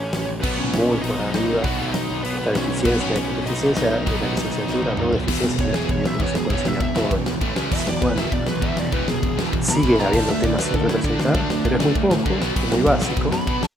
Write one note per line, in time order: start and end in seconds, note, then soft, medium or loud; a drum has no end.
0.00 0.12 A1 medium
0.00 0.24 C#4 medium
0.00 0.27 C#5 medium
0.13 0.40 A1 medium
0.13 snare loud
0.13 open hi-hat medium
0.41 0.70 B1 medium
0.41 0.55 B2 medium
0.41 0.60 B2 loud
0.41 0.56 F#3 medium
0.41 0.59 F#3 medium
0.41 0.58 B3 medium
0.41 0.56 B3 loud
0.41 0.59 B3 loud
0.41 0.56 B4 medium
0.41 kick loud
0.41 crash loud
0.56 0.71 B2 medium
0.56 0.71 F#3 loud
0.56 0.74 F#3 medium
0.56 0.74 B3 medium
0.56 1.01 C#4 medium
0.56 1.01 C#5 medium
0.60 0.74 B2 medium
0.60 0.71 B3 loud
0.73 1.00 B1 medium
0.73 0.90 B2 medium
0.73 0.89 F#3 loud
0.73 0.88 B3 loud
0.73 snare loud
0.73 open hi-hat medium
0.89 1.04 B2 medium
0.89 1.04 F#3 medium
0.89 1.04 B3 medium
1.01 1.17 B1 medium
1.01 1.20 B2 loud
1.01 1.19 F#3 medium
1.01 1.19 B3 loud
1.01 1.32 D#4 medium
1.01 1.30 D#5 medium
1.01 open hi-hat medium
1.19 1.32 B1 medium
1.19 1.33 B2 medium
1.19 1.34 F#3 medium
1.19 1.34 B3 medium
1.31 1.61 B1 loud
1.31 1.50 B2 medium
1.31 1.49 F#3 loud
1.31 1.49 B3 loud
1.31 1.62 D#4 medium
1.31 1.64 D#5 loud
1.31 snare loud
1.31 open hi-hat medium
1.49 1.64 B2 medium
1.49 1.65 F#3 loud
1.49 1.65 B3 loud
1.62 1.78 B1 loud
1.62 1.76 B2 medium
1.62 1.81 B2 loud
1.62 1.77 F#3 loud
1.62 1.80 F#3 loud
1.62 1.77 B3 loud
1.62 1.80 B3 loud
1.62 1.79 F#4 medium
1.62 1.77 F#5 medium
1.62 kick loud
1.62 open hi-hat medium
1.77 1.92 B1 medium
1.77 1.91 B2 medium
1.77 1.92 F#3 medium
1.77 1.95 F#3 medium
1.77 1.92 B3 loud
1.77 1.96 B3 medium
1.77 2.22 D#4 medium
1.77 2.25 D#5 medium
1.81 1.95 B2 medium
1.94 2.08 B1 medium
1.94 2.11 B2 medium
1.94 2.10 F#3 loud
1.94 2.10 B3 loud
1.94 snare loud
1.94 open hi-hat medium
2.10 2.23 B1 medium
2.10 2.24 B2 medium
2.10 2.25 F#3 medium
2.10 2.26 B3 medium
2.23 2.38 B1 loud
2.23 2.41 B2 loud
2.23 2.40 F#3 loud
2.23 2.40 B3 medium
2.23 2.40 B3 loud
2.23 2.37 B4 medium
2.23 open hi-hat medium
2.38 2.54 B1 medium
2.38 2.54 B2 medium
2.38 2.55 F#3 medium
2.38 2.55 B3 loud
2.38 2.55 B3 medium
2.38 2.54 B4 medium
2.54 2.82 B1 loud
2.54 2.70 B2 medium
2.54 2.70 F#3 medium
2.54 2.69 B3 loud
2.54 2.77 C#4 medium
2.54 2.78 C#5 medium
2.54 snare loud
2.54 open hi-hat medium
2.70 2.85 B2 medium
2.70 2.86 F#3 medium
2.70 2.86 B3 medium
2.84 3.12 B1 loud
2.84 2.98 B2 medium
2.84 3.01 B2 loud
2.84 3.00 F#3 loud
2.84 2.98 F#3 loud
2.84 3.00 B3 loud
2.84 2.98 B3 loud
2.84 3.01 B3 medium
2.84 3.00 B4 medium
2.84 kick loud
2.84 crash loud
3.00 3.13 B2 loud
3.00 3.15 B2 medium
3.00 3.13 F#3 loud
3.00 3.16 F#3 medium
3.00 3.16 B3 medium
3.00 3.13 B3 loud
3.00 3.44 C#4 medium
3.00 3.46 C#5 loud
3.16 3.42 B1 medium
3.16 3.30 B2 loud
3.16 3.30 F#3 loud
3.16 3.30 B3 medium
3.16 snare loud
3.16 open hi-hat medium
3.30 3.44 B2 medium
3.30 3.45 F#3 loud
3.30 3.46 B3 loud
3.46 3.59 B1 loud
3.46 3.61 B2 medium
3.46 3.60 F#3 loud
3.46 3.61 B3 loud
3.46 3.75 D#4 medium
3.46 3.74 D#5 medium
3.46 open hi-hat medium
3.60 3.74 B1 loud
3.60 3.75 B2 medium
3.60 3.76 F#3 medium
3.60 3.77 B3 loud
3.75 4.03 B1 medium
3.75 3.91 B2 loud
3.75 3.90 F#3 medium
3.75 3.90 B3 loud
3.75 3.91 D#4 medium
3.75 3.90 D#5 loud
3.75 snare loud
3.75 open hi-hat medium
3.91 4.05 B2 medium
3.91 4.05 F#3 medium
3.91 4.06 B3 loud
3.91 5.09 D#4 medium
3.91 5.09 D#5 medium
4.06 4.20 B1 medium
4.06 4.21 B2 loud
4.06 4.19 B2 medium
4.06 4.21 F#3 loud
4.06 4.19 F#3 medium
4.06 4.20 B3 loud
4.06 kick loud
4.06 open hi-hat medium
4.21 4.35 B1 medium
4.21 4.34 B2 loud
4.21 4.36 B2 medium
4.21 4.34 F#3 medium
4.21 4.36 F#3 medium
4.21 4.37 B3 medium
4.21 4.35 B3 medium
4.37 4.51 B1 medium
4.37 4.52 B2 medium
4.37 4.51 F#3 medium
4.37 4.51 B3 medium
4.37 snare loud
4.37 open hi-hat medium
4.52 4.66 B1 loud
4.52 4.65 B2 medium
4.52 4.66 F#3 medium
4.52 4.67 B3 medium
4.67 4.81 B1 loud
4.67 4.82 B2 loud
4.67 4.82 F#3 loud
4.67 4.81 B3 loud
4.67 snare medium
4.82 4.96 B1 medium
4.82 4.96 B2 medium
4.82 4.97 F#3 medium
4.82 4.98 B3 medium
4.82 high tom medium
4.97 5.25 B1 medium
4.97 5.13 B2 medium
4.97 5.13 F#3 medium
4.97 5.12 B3 medium
4.97 mid tom medium
5.13 5.28 B2 medium
5.13 5.28 F#3 medium
5.13 5.28 B3 medium
5.13 floor tom medium
5.28 5.38 E1 medium
5.28 6.49 E2 medium
5.28 5.42 E2 medium
5.28 5.43 B2 medium
5.28 6.49 B2 loud
5.28 5.43 E3 loud
5.28 6.50 E3 medium
5.28 kick loud
5.28 crash loud
5.43 5.52 E1 medium
5.43 5.57 E2 medium
5.43 5.57 B2 medium
5.43 snare loud
5.58 5.68 E1 medium
5.58 5.71 E2 medium
5.58 5.72 B2 medium
5.58 5.74 C#5 loud
5.58 kick loud
5.58 ride medium
5.73 5.83 E1 medium
5.73 5.88 E2 medium
5.73 5.88 B2 loud
5.73 5.88 E3 loud
5.73 5.89 G#4 medium
5.73 snare loud
5.89 5.98 E1 medium
5.89 6.03 E2 medium
5.89 6.03 B2 medium
5.89 6.07 C#5 medium
5.89 kick loud
5.89 ride medium
6.04 6.14 B1 medium
6.04 6.18 E2 medium
6.04 6.18 B2 medium
6.04 6.20 E5 medium
6.04 snare loud
6.19 6.33 E2 medium
6.19 6.29 E2 loud
6.19 6.34 B2 loud
6.19 6.34 E3 loud
6.19 6.36 C#5 loud
6.19 kick loud
6.19 ride medium
6.34 6.44 E1 medium
6.34 6.48 E2 medium
6.34 6.48 B2 medium
6.34 6.51 G#4 medium
6.34 snare loud
6.50 6.59 E1 medium
6.50 6.64 E2 medium
6.50 7.40 E2 loud
6.50 6.64 B2 loud
6.50 7.41 B2 loud
6.50 6.65 E3 loud
6.50 7.41 E3 loud
6.50 6.68 C#5 medium
6.50 kick loud
6.50 ride medium
6.65 6.74 E1 medium
6.65 6.79 E2 medium
6.65 6.79 B2 medium
6.65 6.81 E5 medium
6.65 snare loud
6.80 6.90 E1 loud
6.80 6.94 E2 medium
6.80 6.94 B2 medium
6.80 7.11 E5 medium
6.80 kick loud
6.80 ride medium
6.95 7.04 E1 loud
6.95 7.09 E2 medium
6.95 7.09 B2 medium
6.95 7.10 E3 medium
6.95 snare loud
7.11 7.20 E1 medium
7.11 7.24 E2 medium
7.11 7.24 B2 medium
7.11 kick loud
7.11 ride medium
7.25 7.35 B1 loud
7.25 7.40 E2 medium
7.25 7.40 B2 medium
7.25 snare loud
7.40 7.50 A1 medium
7.40 7.55 A2 medium
7.40 7.55 E3 loud
7.40 7.56 A3 loud
7.40 kick loud
7.40 ride medium
7.55 7.65 C#2 medium
7.55 7.70 C#3 loud
7.55 7.70 G#3 loud
7.55 7.70 C#4 medium
7.55 snare loud
7.70 7.81 E1 loud
7.70 7.84 E2 medium
7.70 8.91 E2 loud
7.70 7.84 B2 medium
7.70 8.92 B2 loud
7.70 7.86 E3 loud
7.70 8.93 E3 loud
7.70 7.87 E5 loud
7.70 kick loud
7.70 crash loud
7.85 7.95 E1 medium
7.85 7.99 E2 medium
7.85 7.99 B2 medium
7.85 8.04 D5 loud
7.85 snare loud
8.01 8.11 E1 loud
8.01 8.14 E2 medium
8.01 8.15 B2 medium
8.01 8.17 B4 medium
8.01 kick loud
8.01 ride medium
8.16 8.25 E1 loud
8.16 8.30 E2 medium
8.16 8.30 B2 medium
8.16 8.31 E3 medium
8.16 8.32 E5 medium
8.16 snare loud
8.31 8.41 E1 medium
8.31 8.45 E2 medium
8.31 8.45 B2 medium
8.31 8.47 D5 medium
8.31 kick loud
8.31 ride medium
8.46 8.56 B1 loud
8.46 8.60 E2 medium
8.46 8.60 B2 medium
8.46 8.62 B4 medium
8.46 snare loud
8.61 8.76 E2 medium
8.61 8.71 E2 loud
8.61 8.76 B2 medium
8.61 8.77 E3 loud
8.61 8.78 E5 loud
8.61 kick loud
8.61 ride medium
8.77 8.87 E1 medium
8.77 8.90 E2 medium
8.77 8.90 B2 medium
8.77 8.93 D5 medium
8.77 snare loud
8.91 9.02 E1 loud
8.91 9.06 E2 medium
8.91 9.82 E2 medium
8.91 9.06 B2 medium
8.91 9.83 B2 loud
8.91 9.07 E3 loud
8.91 9.83 E3 loud
8.91 9.08 B4 medium
8.91 kick loud
8.91 ride medium
9.07 9.17 E1 medium
9.07 9.21 E2 medium
9.07 9.21 B2 medium
9.07 9.38 G#4 medium
9.07 snare loud
9.22 9.32 E1 medium
9.22 9.36 E2 medium
9.22 9.36 B2 medium
9.22 kick loud
9.22 ride medium
9.37 9.47 E1 medium
9.37 9.52 E2 medium
9.37 9.52 B2 loud
9.37 9.52 E3 medium
9.37 snare loud
9.53 9.62 E1 medium
9.53 9.66 E2 medium
9.53 9.67 B2 medium
9.53 kick loud
9.53 ride medium
9.68 9.77 C2 medium
9.68 9.82 E2 medium
9.68 9.82 B2 medium
9.68 9.99 B5 medium
9.68 snare loud
9.83 9.93 C#2 medium
9.83 9.97 C#3 loud
9.83 9.98 G#3 medium
9.83 9.98 C#4 loud
9.83 kick loud
9.83 ride medium
9.99 10.08 B1 medium
9.99 10.12 B2 medium
9.99 10.13 F#3 medium
9.99 10.13 B3 loud
9.99 10.14 A#5 loud
9.99 snare medium
10.13 10.23 D2 loud
10.13 10.28 D3 medium
10.13 11.32 D3 loud
10.13 10.28 A3 medium
10.13 11.34 A3 medium
10.13 10.28 D4 loud
10.13 11.35 D4 loud
10.13 10.29 A5 medium
10.13 kick loud
10.13 splash medium
10.13 crash loud
10.28 10.38 D2 medium
10.28 10.42 D3 medium
10.28 10.43 A3 medium
10.28 10.44 E5 medium
10.28 snare loud
10.43 10.53 D2 medium
10.43 10.57 D3 medium
10.43 10.58 A3 medium
10.43 10.60 D5 medium
10.43 kick loud
10.43 ride medium
10.58 10.67 D2 medium
10.58 10.73 D3 medium
10.58 10.73 A3 medium
10.58 10.74 D4 loud
10.58 10.74 B4 medium
10.58 snare loud
10.74 10.83 D2 loud
10.74 10.88 D3 medium
10.74 10.88 A3 medium
10.74 10.90 A4 medium
10.74 kick loud
10.74 ride medium
10.88 10.97 A2 medium
10.88 11.03 D3 medium
10.88 11.03 A3 medium
10.88 11.05 E4 medium
10.88 snare loud
11.04 11.13 D3 loud
11.04 11.19 D3 medium
11.04 11.19 A3 loud
11.04 11.19 D4 loud
11.04 kick loud
11.04 ride medium
11.18 11.27 D2 medium
11.18 11.33 D3 medium
11.18 11.33 A3 medium
11.18 11.79 D4 loud
11.18 snare loud
11.34 11.44 D2 loud
11.34 12.39 D3 loud
11.34 11.48 D3 medium
11.34 11.48 A3 loud
11.34 12.40 A3 loud
11.34 11.49 D4 medium
11.34 12.41 D4 loud
11.34 kick loud
11.34 ride medium
11.49 11.59 D2 medium
11.49 11.63 D3 medium
11.49 11.63 A3 medium
11.49 snare loud
11.65 11.74 D2 medium
11.65 11.78 D3 medium
11.65 11.79 A3 medium
11.65 kick loud
11.65 ride medium
11.79 11.89 D2 medium
11.79 11.93 D3 medium
11.79 11.93 A3 loud
11.79 11.95 D4 loud
11.79 snare loud
11.95 12.04 D2 loud
11.95 12.09 D3 medium
11.95 12.09 A3 medium
11.95 kick loud
11.95 ride medium
12.10 12.19 A2 loud
12.10 12.24 D3 medium
12.10 12.24 A3 medium
12.10 snare loud
12.25 12.40 D3 medium
12.25 12.35 D3 loud
12.25 12.40 A3 loud
12.25 12.40 D4 loud
12.25 kick loud
12.25 ride medium
12.40 12.50 B1 loud
12.40 13.60 B2 loud
12.40 12.54 B2 medium
12.40 12.55 F#3 medium
12.40 13.62 F#3 loud
12.40 12.56 B3 loud
12.40 13.62 B3 loud
12.40 snare loud
12.56 12.65 B1 medium
12.56 12.70 B2 medium
12.56 12.70 F#3 medium
12.56 12.71 B3 loud
12.56 kick loud
12.56 crash loud
12.70 12.80 B1 medium
12.70 12.85 B2 medium
12.70 12.85 F#3 loud
12.70 snare loud
12.86 12.96 B1 medium
12.86 13.00 B2 medium
12.86 13.00 F#3 medium
12.86 kick loud
12.86 ride medium
13.01 13.11 B1 loud
13.01 13.16 B2 medium
13.01 13.16 F#3 loud
13.01 13.16 B3 loud
13.01 snare loud
13.17 13.26 B1 medium
13.17 13.31 B2 medium
13.17 13.31 F#3 medium
13.17 kick loud
13.17 ride medium
13.31 13.40 F#2 loud
13.31 13.46 B2 medium
13.31 13.46 F#3 medium
13.31 13.62 B5 loud
13.31 snare loud
13.47 13.56 B2 loud
13.47 13.62 B2 loud
13.47 13.62 F#3 loud
13.47 13.62 B3 loud
13.47 kick loud
13.47 ride medium
13.62 13.67 B1 medium
13.62 13.67 B2 medium
13.62 13.67 F#3 medium
13.62 13.67 F#3 loud
13.62 13.67 B3 loud
13.62 13.67 A5 loud
13.62 snare loud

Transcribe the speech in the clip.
muy por arriba, esta deficiencia, deficiencia de la licenciatura, no deficiencia, sino esto que digo que no se puede enseñar todo en, cinco años, siguen habiendo temas sin representar, pero es muy poco y muy básico,